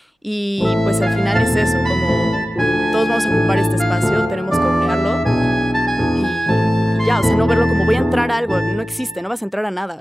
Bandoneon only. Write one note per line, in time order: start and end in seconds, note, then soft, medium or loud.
0.65 0.98 E5 medium
1.01 1.07 F5 medium
1.06 1.13 G#5 medium
1.16 1.37 F5 medium
1.35 1.86 A5 medium
1.85 2.35 B5 medium
2.33 2.44 A5 medium
2.59 3.51 G#5 medium
3.56 3.66 A5 medium
3.80 4.25 F5 medium
4.51 4.85 D5 medium
4.88 5.23 E5 medium
5.25 5.71 G#5 medium
5.74 5.86 A5 medium
5.87 6.21 G#5 medium
6.23 6.49 G#5 medium
6.49 6.94 A5 medium
6.99 7.22 C6 medium
7.23 7.34 B5 medium
7.48 7.95 A5 medium
8.49 8.72 A5 medium